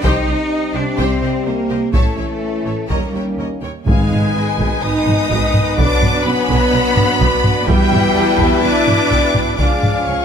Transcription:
0.01 C2 C3 G3 C4 D#4 G4 C5 D#5 G5, taiko
0.26 C2 G4 C5 D#5
0.74 C2 D4 G4 C5 D5 D#5
0.98 C2 C4 G4 C5 G5, taiko
1.22 C2 G4 C5 D#5
1.46 C2 A#3 D#4 G4 A#4 C5
1.69 C2 G4 C5 D#5
1.92 A1 E3 A3 C#4 E4 A4 C#5 E5 A5, taiko
2.17 A1 C#5 E5
2.64 A1 C#5 E5
2.89 D#2 D#3 G3 A#3 C#4 G4 A#4 C#5 D#5 A#5, taiko
3.13 D#2 A#4 C#5 G5
3.37 D#2 A#4 C#5 D#5
3.62 D#2 A#4 C#5 G5
3.86 G#1 G#2 D#3 G#3 B3 D#4 G#4 B4 F5 G#5, taiko
4.10 G#1, taiko low-mid
4.34 G#1 D#5
4.58 G#1, taiko
4.82 G#1 D#4 B4 D#5 D#6
5.06 G#1, taiko low-mid
5.30 G#1, taiko
5.55 taiko low-mid
5.76 B1 B2 F#3 D4 D5 F#5 D6, taiko
6.01 B1, taiko low-mid
6.25 B1 B3 B4 G#5 B5
6.48 B1, taiko
6.72 B1 F#5
6.96 B1, taiko low-mid
7.20 B1 D5, taiko
7.44 taiko low-mid
7.67 E2 E3 G3 B3 E4 G4 B4 E5 G5, taiko
7.91 E2, taiko low-mid
8.14 E2 A5
8.38 E2, taiko
8.62 E2 D4 D5 D6
8.86 E2, taiko low-mid
9.10 E2 G5, taiko
9.35 taiko low-mid
9.57 C#2 C#3 F3 G#3 D4 F4 G#4 D5 F5 G#5 D6, taiko
9.62 G#4
9.82 C#2, taiko low-mid
10.06 C#2 C#4 C#5 C#6

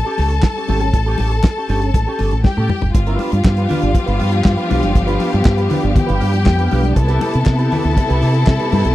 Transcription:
Already playing: A4 A5
0.05 C#4 G4 A4
0.18 C#2 C#4 G4 A4, open hi-hat, muted conga
0.30 muted clean electric guitar stroke, closed hi-hat
0.43 muted clean electric guitar stroke, kick, snare, clap, closed hi-hat, high conga
0.56 C#4 G4 A4
0.68 G#1 C#4 G4 A4, open hi-hat, high conga
0.80 muted clean electric guitar stroke, closed hi-hat, high conga
0.94 A1, muted clean electric guitar stroke, kick, closed hi-hat, muted conga
1.06 C#4 G4 A4
1.18 A1 C#4 G4 A4, open hi-hat, muted conga
1.31 muted clean electric guitar stroke, closed hi-hat
1.43 muted clean electric guitar stroke, kick, snare, clap, closed hi-hat, high conga
1.57 C#4 G4 A4
1.69 G1 C#4 G4 A4, open hi-hat
1.81 muted clean electric guitar stroke, closed hi-hat
1.94 A1, muted clean electric guitar stroke, kick, closed hi-hat, muted conga
2.07 C#4 G4 A4
2.19 G1 C#4 G4 A4, open hi-hat, muted conga
2.31 A1, muted clean electric guitar stroke, closed hi-hat
2.44 G4 G5, muted clean electric guitar stroke, kick, snare, high conga
2.57 A2 C#4 G4 A4, high tom
2.69 muted clean electric guitar stroke, mid tom, high conga
2.81 F#1, muted clean electric guitar stroke, floor tom, high conga
2.94 G1 F3 B3 F4 G4 F5, muted clean electric guitar stroke, kick, closed hi-hat, muted conga
3.07 D4 F4 B4, closed hi-hat
3.19 D4 F4 B4, open hi-hat, muted conga
3.32 G2, muted clean electric guitar stroke, closed hi-hat
3.44 G2, muted clean electric guitar stroke, kick, snare, clap, high conga
3.57 D4 F4 B4, closed hi-hat
3.69 D4 F4 B4, open hi-hat, low conga
3.81 G1, muted clean electric guitar stroke, closed hi-hat
3.94 muted clean electric guitar stroke, kick, closed hi-hat, muted conga
4.06 G1 D4 F4 B4, closed hi-hat
4.19 G2 D4 F4 B4, open hi-hat
4.32 muted clean electric guitar stroke, closed hi-hat
4.44 G2, muted clean electric guitar stroke, kick, snare, clap, high conga
4.57 D4 F4 B4, closed hi-hat
4.69 B1 D4 F4 B4, open hi-hat, high conga
4.82 F#1, muted clean electric guitar stroke, closed hi-hat, high conga
4.95 G1, muted clean electric guitar stroke, kick, closed hi-hat, muted conga
5.07 D4 F4 B4, closed hi-hat
5.20 D4 F4 B4, open hi-hat, muted conga
5.33 G2, muted clean electric guitar stroke, closed hi-hat
5.45 G2, muted clean electric guitar stroke, kick, snare, clap, high conga
5.57 D4 F4 B4, closed hi-hat
5.69 D4 F4 B4, open hi-hat, low conga
5.82 G1, muted clean electric guitar stroke, closed hi-hat
5.95 G4 G5, muted clean electric guitar stroke, kick, closed hi-hat, muted conga, low conga
6.07 G1 D4 F4 B4, closed hi-hat
6.20 G2 D4 F4 B4, open hi-hat, muted conga
6.32 muted clean electric guitar stroke, closed hi-hat
6.46 F2, muted clean electric guitar stroke, kick, snare, clap, high conga
6.58 D4 F4 B4, closed hi-hat
6.71 B1 D4 F4 B4, open hi-hat, high conga
6.83 muted clean electric guitar stroke, closed hi-hat, high conga
6.96 C2 C3 E4 A4 A5, muted clean electric guitar stroke, kick, closed hi-hat, muted conga
7.08 E4 G4 B4, closed hi-hat
7.21 E4 G4 B4, open hi-hat, muted conga
7.33 C3, muted clean electric guitar stroke, closed hi-hat
7.46 C3, muted clean electric guitar stroke, kick, snare, clap, high conga
7.58 E4 G4 B4, closed hi-hat
7.71 E4 G4 B4, open hi-hat, low conga
7.84 D2, muted clean electric guitar stroke, closed hi-hat
7.97 muted clean electric guitar stroke, kick, closed hi-hat, muted conga
8.09 C2 E4 G4 B4, closed hi-hat
8.21 C3 E4 G4 B4, open hi-hat
8.34 muted clean electric guitar stroke, closed hi-hat
8.46 C3, muted clean electric guitar stroke, kick, snare, clap, high conga
8.59 E4 G4 B4, closed hi-hat
8.72 G2 E4 G4 B4, open hi-hat, high conga
8.85 B1, muted clean electric guitar stroke, closed hi-hat, high conga

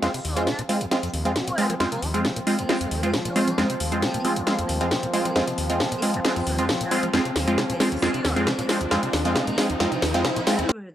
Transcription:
0.02 F2 F3 G#3 C4 F4, snare, closed hi-hat, riser
0.14 C3, closed hi-hat
0.25 D#2, open hi-hat
0.36 F2 G#3 C4 F4, closed hi-hat
0.47 C3, snare, closed hi-hat
0.59 A#2, closed hi-hat
0.69 G#3 C4 F4, open hi-hat
0.81 D#2, closed hi-hat
0.91 G#3 C4 F4, snare, closed hi-hat
1.03 F2, closed hi-hat
1.14 D#2, open hi-hat
1.25 F2 G#3 C4 F4, closed hi-hat
1.36 C3, snare, closed hi-hat
1.48 A#2, closed hi-hat
1.58 G#3 C4 F4, open hi-hat
1.70 F3, closed hi-hat
1.80 F2 G#3 C4 F4, snare, closed hi-hat
1.92 C3, closed hi-hat
2.02 D#2, open hi-hat
2.14 F2 G#3 C4 F4, closed hi-hat
2.25 C3, snare, closed hi-hat
2.36 A#2, closed hi-hat
2.47 G#3 C4 F4, open hi-hat
2.59 D#2, closed hi-hat
2.69 G#3 C4 F4, snare, closed hi-hat
2.81 F2, closed hi-hat
2.91 D#2, open hi-hat
3.03 F2 G#3 C4 F4, closed hi-hat
3.13 C3, snare, closed hi-hat
3.25 A#2, closed hi-hat
3.36 G#3 C4 F4, open hi-hat
3.47 F3, closed hi-hat
3.58 F2 G#3 C4 F4, snare, closed hi-hat
3.70 C3, closed hi-hat
3.80 D#2, open hi-hat
3.92 F2 G#3 C4 F4, closed hi-hat
4.02 C3, snare, closed hi-hat
4.14 A#2, closed hi-hat
4.24 G#3 C4 F4, open hi-hat
4.36 D#2, closed hi-hat
4.47 G#3 C4 F4, snare, closed hi-hat
4.59 F2, closed hi-hat
4.69 D#2, open hi-hat
4.81 F2 G#3 C4 F4, closed hi-hat
4.91 C3, snare, closed hi-hat
5.03 A#2, closed hi-hat
5.14 G#3 C4 F4, open hi-hat
5.25 F3, closed hi-hat
5.36 F2 G#3 C4 F4, snare, closed hi-hat
5.47 C3, closed hi-hat
5.58 D#2, open hi-hat
5.70 F2 G#3 C4 F4, closed hi-hat
5.80 C3, snare, closed hi-hat
5.92 A#2, closed hi-hat
6.02 G#3 C4 F4, open hi-hat
6.14 D#2, closed hi-hat
6.24 G#3 C4 F4, snare, closed hi-hat
6.36 F2, closed hi-hat
6.47 D#2, open hi-hat
6.58 F2 G#3 C4 F4, closed hi-hat
6.69 C3, snare, closed hi-hat
6.81 A#2, closed hi-hat
6.91 G#3 C4 F4, open hi-hat
7.03 F3, closed hi-hat
7.13 F2 G#3 C4 F4, snare, closed hi-hat
7.25 C3, closed hi-hat
7.36 D#2, snare, open hi-hat
7.47 F2 G#3 C4 F4, closed hi-hat
7.58 C3, snare, closed hi-hat
7.70 A#2, closed hi-hat
7.80 G#3 C4 F4, snare, open hi-hat
7.92 D#2, closed hi-hat
8.02 F2 G#3 C4 F4, snare, closed hi-hat
8.14 C3, closed hi-hat
8.25 D#2, snare, open hi-hat
8.36 F2 G#3 C4 F4, closed hi-hat
8.47 C3, snare, closed hi-hat
8.59 A#2, closed hi-hat
8.69 G#3 C4 F4, snare, open hi-hat
8.81 D#2, closed hi-hat
8.91 F2 G#3 C4 F4, snare, closed hi-hat
9.03 C3, closed hi-hat
9.13 D#2, snare, open hi-hat
9.25 F2 G#3 C4 F4, closed hi-hat
9.36 C3, snare, closed hi-hat
9.47 A#2, closed hi-hat
9.58 G#3 C4 F4, snare, open hi-hat
9.70 D#2, closed hi-hat
9.80 F2 G#3 C4 F4, snare, closed hi-hat
9.92 C3, closed hi-hat
10.02 D#2, snare, open hi-hat
10.14 F2 G#3 C4 F4, closed hi-hat
10.25 C3, snare, closed hi-hat
10.36 A#2, closed hi-hat
10.47 G#3 C4 F4, snare, open hi-hat
10.59 D#2, closed hi-hat

